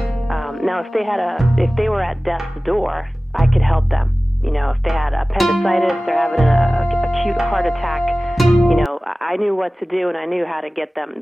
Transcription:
0.00 0.36 F1 medium
0.00 1.86 A#3 medium
0.42 darbuka ka soft
1.39 3.35 F1 medium
1.39 darbuka dum medium
1.65 darbuka ka soft
2.40 darbuka tek medium
3.15 darbuka ka soft
3.38 5.34 F1 medium
3.38 darbuka dum medium
3.90 darbuka ka soft
4.41 darbuka ka soft
4.89 darbuka tek medium
5.39 8.38 F4 loud
5.39 darbuka ka soft
5.89 darbuka tek medium
6.38 8.34 F1 medium
6.38 darbuka dum medium
6.64 darbuka ka soft
7.39 darbuka tek medium
8.15 darbuka ka soft
8.37 8.86 F1 medium
8.37 8.45 F4 medium
8.37 8.86 F4 medium
8.37 darbuka dum medium
8.45 8.52 D#4 medium
8.53 8.86 F4 medium
8.66 darbuka ka soft

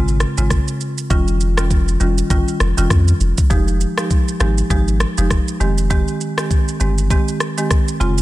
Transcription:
0.00 0.25 G#1 medium
0.00 0.34 C#3 medium
0.00 0.34 G#3 medium
0.00 0.34 C4 medium
0.00 0.34 F4 loud
0.08 shaker medium
0.20 cross-stick medium
0.20 shaker medium
0.37 0.60 G#1 medium
0.37 0.57 C#3 medium
0.37 0.57 G#3 medium
0.37 0.57 C4 medium
0.37 0.57 F4 medium
0.37 shaker medium
0.50 kick medium
0.50 cross-stick medium
0.50 shaker medium
0.68 shaker medium
0.81 shaker soft
0.98 shaker medium
1.10 1.97 F1 loud
1.10 1.54 D#3 medium
1.10 1.54 G3 medium
1.10 1.54 C#4 medium
1.10 1.54 F4 loud
1.10 kick loud
1.10 shaker medium
1.28 shaker soft
1.41 shaker medium
1.57 1.97 D#3 medium
1.57 1.97 G3 medium
1.57 1.97 C#4 medium
1.57 1.98 F4 medium
1.57 cross-stick loud
1.57 shaker loud
1.71 kick loud
1.71 shaker medium
1.88 shaker medium
2.00 2.22 F1 medium
2.00 2.28 D#3 medium
2.00 2.29 G3 medium
2.00 2.29 C#4 medium
2.00 2.29 F4 medium
2.00 shaker medium
2.18 shaker medium
2.30 2.43 G1 loud
2.30 2.74 D#3 medium
2.30 2.74 G3 medium
2.30 2.74 C#4 medium
2.30 2.74 F4 loud
2.30 kick loud
2.30 shaker medium
2.48 shaker medium
2.60 2.73 F1 medium
2.60 cross-stick medium
2.60 shaker medium
2.78 2.87 F1 medium
2.78 2.97 D#3 medium
2.78 2.97 G3 medium
2.78 2.97 C#4 medium
2.78 2.97 F4 medium
2.78 shaker medium
2.90 3.12 F2 loud
2.90 kick medium
2.90 cross-stick medium
2.90 shaker medium
3.08 shaker medium
3.20 3.33 F1 medium
3.20 shaker soft
3.38 kick medium
3.38 shaker medium
3.50 3.85 F1 loud
3.50 3.94 F3 medium
3.50 3.94 G#3 medium
3.50 3.94 D#4 medium
3.50 3.94 G4 loud
3.50 kick loud
3.50 shaker medium
3.68 shaker soft
3.81 shaker medium
3.98 4.37 F3 medium
3.98 4.38 G#3 medium
3.98 4.38 D#4 medium
3.98 4.38 G4 medium
3.98 cross-stick loud
3.98 shaker medium
4.11 kick medium
4.11 shaker medium
4.28 shaker medium
4.40 4.62 G#1 loud
4.40 4.68 F3 medium
4.40 4.68 G#3 medium
4.40 4.69 D#4 medium
4.40 4.69 G4 medium
4.40 cross-stick medium
4.40 shaker medium
4.58 shaker medium
4.70 5.05 G#1 loud
4.70 5.14 F3 medium
4.70 5.14 G#3 medium
4.70 5.14 D#4 medium
4.70 5.14 G4 loud
4.70 kick loud
4.70 shaker medium
4.88 shaker medium
5.00 cross-stick loud
5.00 shaker medium
5.18 5.40 F1 medium
5.18 5.37 F3 medium
5.18 5.37 G#3 medium
5.18 5.37 D#4 medium
5.18 5.37 G4 medium
5.18 shaker medium
5.30 kick medium
5.30 cross-stick medium
5.30 shaker medium
5.48 shaker medium
5.60 6.04 F1 loud
5.60 5.88 D#3 medium
5.60 5.88 G#3 medium
5.60 5.89 C4 medium
5.60 5.89 G4 medium
5.60 shaker soft
5.78 shaker medium
5.90 6.34 D#3 medium
5.90 6.34 G#3 medium
5.90 6.34 C4 medium
5.90 6.34 G4 loud
5.90 kick loud
5.90 shaker medium
6.08 shaker soft
6.21 shaker medium
6.38 6.77 D#3 medium
6.38 6.77 G#3 medium
6.38 6.78 C4 medium
6.38 6.78 G4 medium
6.38 cross-stick loud
6.38 shaker medium
6.51 kick medium
6.51 shaker medium
6.68 shaker medium
6.80 7.15 G1 medium
6.80 7.08 D#3 medium
6.80 7.09 G#3 medium
6.80 7.09 C4 medium
6.80 7.09 G4 medium
6.80 shaker medium
6.98 shaker medium
7.10 7.54 D#3 medium
7.10 7.54 G#3 medium
7.10 7.54 C4 medium
7.10 7.54 G4 loud
7.10 kick loud
7.10 shaker medium
7.28 shaker medium
7.40 cross-stick medium
7.40 shaker soft
7.58 7.77 D#3 medium
7.58 7.77 G#3 medium
7.58 7.77 C4 medium
7.58 7.78 G4 medium
7.58 shaker medium
7.71 kick medium
7.71 cross-stick medium
7.71 shaker medium
7.88 shaker medium
8.00 8.21 F1 loud
8.00 8.21 C#3 medium
8.00 8.21 G#3 medium
8.00 8.21 C4 medium
8.00 8.21 F4 loud
8.00 shaker soft
8.18 shaker medium

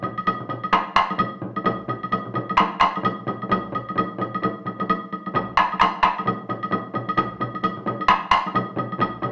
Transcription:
0.02 taiko low-mid medium
0.02 taiko mid medium
0.02 taiko high soft
0.02 high woodblock soft
0.18 taiko high soft
0.18 high woodblock soft
0.26 taiko low-mid medium
0.26 taiko mid medium
0.26 taiko high medium
0.26 high woodblock medium
0.40 taiko low-mid medium
0.40 taiko mid medium
0.49 taiko low-mid medium
0.49 taiko mid medium
0.49 high woodblock soft
0.64 taiko high soft
0.64 high woodblock soft
0.73 taiko rim medium
0.73 taiko high medium
0.73 high woodblock soft
0.96 taiko rim medium
0.96 taiko high medium
0.96 high woodblock soft
1.10 taiko high medium
1.10 high woodblock soft
1.18 taiko low-mid medium
1.18 taiko mid medium
1.18 taiko high medium
1.18 high woodblock medium
1.42 taiko low-mid medium
1.42 taiko mid medium
1.42 taiko high soft
1.56 taiko high medium
1.56 high woodblock soft
1.64 taiko medium
1.64 taiko low-mid medium
1.64 taiko mid medium
1.64 taiko high medium
1.64 high woodblock medium
1.88 taiko low-mid medium
1.88 taiko mid medium
1.88 high woodblock soft
2.03 taiko high soft
2.03 high woodblock soft
2.12 taiko low-mid medium
2.12 taiko mid medium
2.12 taiko high medium
2.12 high woodblock soft
2.25 taiko low-mid medium
2.25 taiko mid medium
2.34 taiko low-mid medium
2.34 taiko mid medium
2.34 taiko high medium
2.34 high woodblock soft
2.49 taiko high medium
2.49 high woodblock soft
2.57 taiko rim medium
2.57 taiko high medium
2.57 high woodblock soft
2.80 taiko rim medium
2.80 taiko high medium
2.80 high woodblock soft
2.96 taiko high medium
2.96 high woodblock soft
3.03 taiko low-mid medium
3.03 taiko mid medium
3.03 taiko high medium
3.03 high woodblock soft
3.27 taiko low-mid medium
3.27 taiko mid medium
3.27 taiko high medium
3.27 high woodblock soft
3.42 taiko high medium
3.42 high woodblock soft
3.49 taiko loud
3.49 taiko low-mid medium
3.49 taiko mid medium
3.49 taiko high medium
3.49 high woodblock medium
3.72 taiko low-mid medium
3.72 taiko mid medium
3.72 taiko high soft
3.72 high woodblock soft
3.89 taiko high medium
3.89 high woodblock soft
3.96 taiko low-mid medium
3.96 taiko mid medium
3.96 taiko high medium
3.96 high woodblock medium
4.18 taiko low-mid loud
4.18 taiko mid medium
4.18 taiko high medium
4.18 high woodblock soft
4.34 taiko high soft
4.34 high woodblock soft
4.42 taiko low-mid medium
4.42 taiko mid medium
4.42 taiko high medium
4.42 high woodblock soft
4.65 taiko low-mid medium
4.65 taiko mid medium
4.65 taiko high medium
4.65 high woodblock soft
4.79 taiko low-mid medium
4.79 taiko mid medium
4.79 taiko high medium
4.79 high woodblock soft
4.90 taiko high medium
4.90 high woodblock soft
5.13 taiko high medium
5.13 high woodblock soft
5.26 taiko high medium
5.26 high woodblock soft
5.34 taiko loud
5.34 taiko low-mid loud
5.34 taiko mid loud
5.34 taiko high medium
5.34 high woodblock soft
5.57 taiko rim medium
5.57 taiko high soft
5.57 high woodblock soft
5.72 taiko high soft
5.72 high woodblock soft
5.80 taiko rim medium
5.80 high woodblock soft
5.81 taiko rim medium
5.81 taiko high medium
6.03 taiko rim medium
6.03 taiko high medium
6.03 high woodblock soft
6.18 taiko high medium
6.18 high woodblock soft
6.26 taiko low-mid medium
6.26 taiko mid medium
6.26 taiko high medium
6.26 high woodblock soft
6.49 taiko low-mid loud
6.49 taiko mid medium
6.49 taiko high medium
6.49 high woodblock soft
6.63 taiko high medium
6.63 high woodblock soft
6.71 taiko low-mid medium
6.71 taiko mid medium
6.71 taiko high medium
6.71 high woodblock medium
6.94 taiko low-mid loud
6.94 taiko mid medium
6.94 taiko high medium
6.94 high woodblock soft
7.08 taiko high medium
7.08 high woodblock soft
7.17 taiko loud
7.17 taiko low-mid medium
7.17 taiko mid loud
7.17 taiko high medium
7.17 high woodblock medium
7.40 taiko low-mid medium
7.40 taiko mid medium
7.40 taiko high soft
7.40 high woodblock soft
7.54 taiko high soft
7.54 high woodblock soft
7.63 taiko low-mid medium
7.63 taiko mid medium
7.63 taiko high medium
7.63 high woodblock soft
7.76 taiko low-mid medium
7.76 taiko mid medium
7.86 taiko low-mid medium
7.86 taiko mid loud
7.86 taiko high medium
7.86 high woodblock soft
8.00 taiko high soft
8.00 high woodblock soft
8.08 taiko rim medium
8.08 taiko high medium
8.08 high woodblock soft
8.31 taiko rim medium
8.31 taiko high soft
8.31 high woodblock soft
8.46 taiko high medium
8.46 high woodblock soft
8.54 taiko low-mid loud
8.54 taiko mid loud
8.54 taiko high medium
8.54 high woodblock medium
8.76 taiko low-mid medium
8.76 taiko mid loud
8.76 taiko high soft
8.76 high woodblock soft
8.92 taiko high medium
8.92 high woodblock soft
8.98 taiko loud
8.98 taiko low-mid loud
8.98 taiko mid loud
8.98 taiko high medium
8.98 high woodblock medium
9.22 taiko low-mid loud
9.22 taiko mid loud
9.22 taiko high soft
9.22 high woodblock soft

